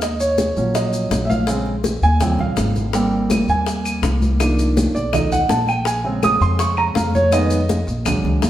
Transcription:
Already playing: upright bass D#2
0.02 grand piano D#5, high bongo, high conga, maracas
0.20 grand piano C#5, high conga, maracas
0.38 high bongo, high conga, maracas
0.56 upright bass A#1, grand piano F3 F#3 C#4, high conga, maracas
0.75 grand piano D#5, high bongo, high conga, maracas
0.93 high conga, maracas
1.11 upright bass A#1, high bongo, low bongo, high conga, maracas
1.25 grand piano E5
1.30 grand piano F5, high conga, maracas
1.47 grand piano C#3 G#3 C4, high bongo, high conga, maracas
1.66 high bongo
1.84 high bongo, high conga, maracas
2.02 upright bass D#2, grand piano G#5, high conga, maracas
2.20 grand piano C#3 F3 G3 C4 G5, high bongo, high conga, low conga, maracas
2.39 upright bass A#1, grand piano F5, high bongo, high conga, low conga
2.57 upright bass G#1, high bongo, low bongo, high conga, maracas
2.76 high bongo, high conga, maracas
2.93 grand piano G3 A#3 C4 G5, high bongo, high conga, maracas
3.12 high conga
3.30 high bongo, high conga, claves, maracas
3.48 upright bass D#2, grand piano G#5, high conga, maracas
3.67 high bongo, high conga, maracas
3.85 high conga, claves, maracas
4.02 upright bass C2, high bongo, low bongo, high conga, maracas
4.22 high conga, maracas
4.40 grand piano D#3 F3 A#3 D4, high bongo, high conga, claves, maracas
4.59 high bongo, high conga, maracas
4.77 high bongo, high conga, maracas
4.94 upright bass B1, grand piano D5, high conga, maracas
5.13 grand piano F3 A3 D#4 D#5, high bongo, high conga, low conga, claves, maracas
5.32 grand piano F#5, high bongo, high conga, low conga, maracas
5.49 upright bass A#1, grand piano A5, high bongo, low bongo, high conga, maracas
5.68 grand piano G5, high bongo, claves, maracas
5.85 grand piano G#5, high bongo, high conga, maracas
6.04 grand piano C#3 G#3 C4, high conga
6.23 grand piano D#6, high bongo, high conga, claves, maracas
6.41 upright bass F2, grand piano C6, high conga, maracas
6.59 grand piano C#6, high bongo, high conga, maracas
6.77 grand piano A#5, high conga, claves
6.95 upright bass F2, grand piano F5, high bongo, low bongo, high conga, maracas
7.15 grand piano C#5, high conga, maracas
7.32 grand piano D#3 G#3 B3 D#5, high bongo, high conga, claves, maracas
7.50 high bongo, high conga, maracas
7.69 high bongo, high conga, maracas
7.87 upright bass A#1, high conga, maracas
8.05 grand piano F#3 G#3 D4, high bongo, high conga, low conga, claves, maracas
8.23 upright bass C#2, high bongo, high conga, low conga
8.42 upright bass D#2, high bongo, low bongo, high conga, maracas

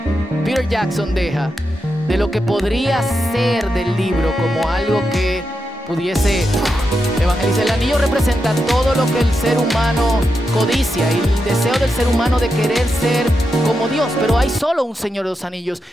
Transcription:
0.05 analog synth bass D#2, synth keys G3 A#3 C#4 D#4, cello G#3
0.30 analog synth bass D#3, synth keys G3 A#3 C#4 D#4, cello G3
0.56 analog synth bass D#2, finger snap
0.81 analog synth bass D#3, synth keys G3 A#3 C#4 F4
0.94 analog synth bass D#3
1.07 analog synth bass A#1
1.33 analog synth bass D#3
1.58 analog synth bass D#2, finger snap
1.83 analog synth bass D#3
2.08 analog synth bass A#1, synth keys G#3 A#3 C#4 F4
2.34 analog synth bass A#2
2.47 synth keys G#3 A#3 C#4 F4
2.60 analog synth bass A#1, finger snap
2.72 synth keys G#3 A#3 C#4 G#4
2.85 analog synth bass A#2, cello C#4
2.98 analog synth bass A#2
3.10 analog synth bass F2, cello A#3
3.36 analog synth bass A#2
3.61 analog synth bass A#1, finger snap
3.87 analog synth bass A#2, cello G#3
4.12 analog synth bass A#1, synth keys G#3 A#3 C#4 F4, cello C#4
4.37 analog synth bass A#2, synth keys G#3 A#3 C#4 F4
4.63 analog synth bass A#1, finger snap
4.88 analog synth bass A#2, synth keys G#3 A#3 C#4 D#4
5.01 analog synth bass A#2
5.14 kick, snare
6.15 analog synth bass G#1, synth keys G#3 B3 D#4 F#4 G#4, supersaw synth G#3 D#4 F#4 B4, kick, crash, impact, shaker
6.28 closed hi-hat, shaker
6.41 analog synth bass G#2, open hi-hat, shaker
6.53 synth keys G#3 B3 D#4 F#4 G#4, closed hi-hat, shaker
6.66 analog synth bass G#1, kick, snare, clap, tambourine, shaker
6.79 analog synth bass G#1, closed hi-hat, shaker
6.92 analog synth bass G#2, synth keys G#3 B3 D#4 F#4 B4, open hi-hat, shaker
7.04 closed hi-hat, shaker
7.17 analog synth bass G#1, kick, shaker
7.30 closed hi-hat, shaker
7.42 analog synth bass G#2, synth keys G#3 B3 D#4 F#4 B4, open hi-hat, shaker
7.55 closed hi-hat, shaker
7.67 analog synth bass G#2, kick, snare, clap, tambourine, shaker
7.81 closed hi-hat, shaker
7.93 analog synth bass C#2, open hi-hat, shaker
8.06 synth keys G#3 B3 D#4 F#4 G#4, closed hi-hat, shaker
8.19 analog synth bass D#2, supersaw synth D#3 A#3 C#4 F#4, synth keys A#3 C#4 D#4 F#4 A#4, kick, shaker
8.32 closed hi-hat, shaker
8.44 analog synth bass D#3, open hi-hat, shaker
8.57 synth keys A#3 C#4 D#4 F#4 A#4, closed hi-hat, shaker
8.69 analog synth bass D#2, kick, snare, clap, tambourine, shaker
8.82 analog synth bass D#2, closed hi-hat, shaker
8.95 analog synth bass D#3, synth keys A#3 C#4 D#4 F#4 A#4, open hi-hat, shaker
9.08 closed hi-hat, shaker
9.21 analog synth bass D#2, kick, shaker
9.33 closed hi-hat, shaker
9.46 analog synth bass D#3, synth keys A#3 C#4 D#4 F#4 A#4 D#5, open hi-hat, shaker
9.59 closed hi-hat, shaker
9.71 analog synth bass D#3, synth keys F#5, kick, snare, clap, tambourine, shaker
9.84 closed hi-hat, shaker
9.96 analog synth bass A#1, supersaw synth G#3 D4, synth keys A#3 D4 F4 G#4 A#4 A#5, open hi-hat, shaker
10.10 closed hi-hat, shaker
10.22 kick, shaker
10.35 closed hi-hat, shaker
10.48 analog synth bass A#2, open hi-hat, shaker
10.60 synth keys A#3 D4 F4 G#4 A#4, closed hi-hat, shaker
10.73 analog synth bass A#1, kick, snare, clap, tambourine, shaker
10.86 analog synth bass A#1, closed hi-hat, shaker
10.98 analog synth bass A#2, synth keys A#3 D4 F4 G#4 A#4, open hi-hat, shaker
11.11 closed hi-hat, shaker
11.24 analog synth bass A#1, kick, shaker
11.37 closed hi-hat, shaker
11.49 analog synth bass A#2, synth keys A#3 D4 F4 G#4 A#4, open hi-hat, shaker
11.62 closed hi-hat, shaker
11.74 analog synth bass A#2, kick, snare, clap, tambourine, shaker
11.87 closed hi-hat, shaker
12.00 analog synth bass D2, open hi-hat, shaker
12.13 synth keys A#3 D4 F4 G#4 A#4, closed hi-hat, shaker
12.25 analog synth bass D#2, supersaw synth D#3 C#4 F#4, synth keys A#3 C#4 D#4 F#4 A#4, kick, shaker
12.38 closed hi-hat, shaker
12.51 analog synth bass D#3, open hi-hat, shaker
12.64 synth keys A#3 C#4 D#4 F#4 A#4, closed hi-hat, shaker
12.76 analog synth bass D#2, kick, snare, clap, tambourine, shaker
12.89 analog synth bass D#2, closed hi-hat, shaker
13.02 analog synth bass D#3, synth keys A#3 C#4 D#4 F#4 A#4, open hi-hat, shaker
13.14 closed hi-hat, shaker
13.27 analog synth bass D#2, kick, shaker
13.40 closed hi-hat, shaker
13.53 analog synth bass D#3, synth keys A#3 C#4 D#4 F#4 A#4, open hi-hat, shaker
13.65 closed hi-hat, shaker
14.16 synth keys A#3 C#4 D#4 F#4 C#5
14.29 analog synth bass G#1, synth keys G#3 B3 D#4 F#4 G#4, supersaw synth G#3 D#4 B4, kick, shaker
14.42 closed hi-hat, shaker
14.55 analog synth bass G#2, open hi-hat, shaker

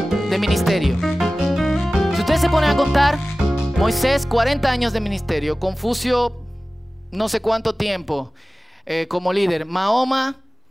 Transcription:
0.11 fingered electric bass G#2, alto saxophone G#4, cowbell, high conga, low timbale, long guiro
0.47 fingered electric bass F2, upright piano C4 F4 G#4, bombo low, bombo rim, cowbell, low timbale, short guiro
0.60 low timbale
0.66 low conga, short guiro
0.72 low timbale
0.84 fingered electric bass F2, bombo low, high conga, high timbale, long guiro
1.02 alto saxophone D#4
1.20 upright piano C4 F4 G#4, alto saxophone F4, bombo rim, high conga, high timbale, short guiro
1.39 fingered electric bass F2, alto saxophone C#4, high timbale, short guiro
1.56 fingered electric bass C2, alto saxophone D#4, high conga, high timbale, long guiro
1.77 alto saxophone F4
1.93 fingered electric bass F2, upright piano C4 F4 G#4, alto saxophone G4, bombo low, bombo rim, high conga, high timbale, low timbale, short guiro
2.11 alto saxophone F4, high timbale, short guiro
2.29 fingered electric bass C#2, bombo low, high conga, high timbale, long guiro
2.48 bombo rim
2.66 upright piano C#4 F4 G#4, bombo rim, high conga, high timbale, short guiro
2.85 fingered electric bass C#2, high timbale, short guiro
3.03 fingered electric bass G#1, high conga, high timbale, long guiro
3.39 fingered electric bass C#2, upright piano C#4 F4 G#4, bombo low, bombo rim, high conga, high timbale, low timbale, short guiro
3.58 high timbale, short guiro
3.74 fingered electric bass F1, upright piano C4 F4, bombo low, low conga, low timbale, long guiro
3.78 upright piano G#4

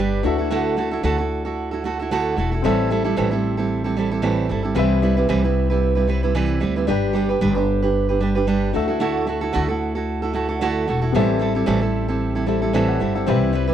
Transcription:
Already playing: upright bass G1, steel-string acoustic guitar G3 D4, felt piano D4 G4 B4 G5
0.00 steel-string acoustic guitar G4 B4
0.23 upright bass D2, steel-string acoustic guitar A3 E4 F#4 A4, felt piano D4 F#4 A4
0.27 felt piano E5
0.38 steel-string acoustic guitar E4 F#4 A4
0.51 steel-string acoustic guitar D3 A3 E4 F#4 A4
0.77 steel-string acoustic guitar A3 E4 F#4 A4
0.91 steel-string acoustic guitar E4 F#4 A4
1.03 upright bass D2, steel-string acoustic guitar D3 A3 E4 F#4 A4
1.18 steel-string acoustic guitar E4 F#4 A4
1.45 steel-string acoustic guitar E4 F#4 A4
1.71 steel-string acoustic guitar E4 F#4 A4
1.84 steel-string acoustic guitar A3 E4 F#4 A4
2.00 steel-string acoustic guitar E4 F#4 A4
2.11 steel-string acoustic guitar D3 A3 E4 F#4 A4
2.37 upright bass E1, steel-string acoustic guitar A3 E4 F#4 A4
2.52 steel-string acoustic guitar E4 F#4 A4
2.62 upright bass A1, steel-string acoustic guitar A2 E3 G3 C4 E4 A4, felt piano C4 G4 A4 E5
2.90 steel-string acoustic guitar G3 C4 E4 A4
3.04 steel-string acoustic guitar G3 C4 E4 A4
3.17 upright bass A1, steel-string acoustic guitar A2 E3 G3 C4 E4 A4
3.31 steel-string acoustic guitar G3 C4 E4 A4
3.57 steel-string acoustic guitar G3 C4 E4 A4
3.84 steel-string acoustic guitar G3 C4 E4 A4
3.97 steel-string acoustic guitar G3 C4 E4 A4
4.11 steel-string acoustic guitar G3 C4 E4 A4
4.22 steel-string acoustic guitar A2 E3 G3 C4 E4 A4
4.49 upright bass G1, steel-string acoustic guitar G3 C4 E4 A4
4.63 steel-string acoustic guitar G3 C4 E4 A4
4.75 upright bass C2, steel-string acoustic guitar C3 E3 G3 C4 E4 B4, felt piano C4 G4 B4
4.79 felt piano E5
5.02 steel-string acoustic guitar G3 C4 E4 B4
5.17 steel-string acoustic guitar G3 C4 E4 B4
5.29 upright bass C2, steel-string acoustic guitar C3 E3 G3 C4 E4 B4
5.43 steel-string acoustic guitar G3 C4 E4 B4
5.70 steel-string acoustic guitar G3 C4 E4 B4
5.95 steel-string acoustic guitar G3 C4 E4 B4
6.07 steel-string acoustic guitar G3 C4 E4 B4
6.23 steel-string acoustic guitar G3 C4 E4 B4
6.35 steel-string acoustic guitar C3 E3 G3 C4 E4 B4
6.60 upright bass D2, steel-string acoustic guitar G3 C4 E4 B4
6.76 steel-string acoustic guitar G3 C4 E4 B4
6.86 upright bass G1, steel-string acoustic guitar G3 D4 G4 B4, felt piano D4 G4 B4
6.91 felt piano G5
7.13 steel-string acoustic guitar G3 D4 G4 B4
7.29 steel-string acoustic guitar D4 G4 B4
7.41 upright bass G1, steel-string acoustic guitar G3 D4 G4 B4
7.55 steel-string acoustic guitar D4 G4 B4
7.82 steel-string acoustic guitar D4 G4 B4
8.09 steel-string acoustic guitar D4 G4 B4
8.20 steel-string acoustic guitar G3 D4 G4 B4
8.35 steel-string acoustic guitar D4 G4 B4
8.47 steel-string acoustic guitar G3 D4 G4 B4
8.73 upright bass D2, steel-string acoustic guitar A3 E4 F#4 A4, felt piano D4 F#4 A4 E5
8.88 steel-string acoustic guitar E4 F#4 A4
9.00 steel-string acoustic guitar D3 A3 E4 F#4 A4
9.27 steel-string acoustic guitar A3 E4 F#4 A4
9.41 steel-string acoustic guitar E4 F#4 A4
9.53 upright bass D2, steel-string acoustic guitar D3 A3 E4 F#4 A4
9.68 steel-string acoustic guitar E4 F#4 A4
9.95 steel-string acoustic guitar E4 F#4 A4
10.22 steel-string acoustic guitar E4 F#4 A4
10.33 steel-string acoustic guitar A3 E4 F#4 A4
10.49 steel-string acoustic guitar E4 F#4 A4
10.61 steel-string acoustic guitar D3 A3 E4 F#4 A4
10.88 upright bass E1, steel-string acoustic guitar A3 E4 F#4 A4
11.01 steel-string acoustic guitar E4 F#4 A4
11.12 upright bass A1, steel-string acoustic guitar A2 E3 G3 C4 E4 A4, felt piano B3 G4 A4
11.16 felt piano C4 E5
11.39 steel-string acoustic guitar G3 C4 E4 A4
11.55 steel-string acoustic guitar G3 C4 E4 A4
11.66 upright bass A1, steel-string acoustic guitar A2 E3 G3 C4 E4 A4
11.81 steel-string acoustic guitar G3 C4 E4 A4
12.08 steel-string acoustic guitar G3 C4 E4 A4
12.35 steel-string acoustic guitar G3 C4 E4 A4
12.46 steel-string acoustic guitar G3 C4 E4 A4, felt piano C4 G4 A4 E5
12.62 steel-string acoustic guitar G3 C4 E4 A4
12.73 steel-string acoustic guitar A2 E3 G3 C4 E4 A4, felt piano C5 E5
12.88 felt piano D5 F#5
13.00 upright bass G1, steel-string acoustic guitar G3 C4 E4 A4
13.15 steel-string acoustic guitar G3 C4 E4 A4, felt piano C5 E5
13.26 upright bass C2, steel-string acoustic guitar C3 E3 G3 C4 E4 B4, felt piano C4 G4 B4 E5
13.53 steel-string acoustic guitar G3 C4 E4 B4
13.67 steel-string acoustic guitar G3 C4 E4 B4

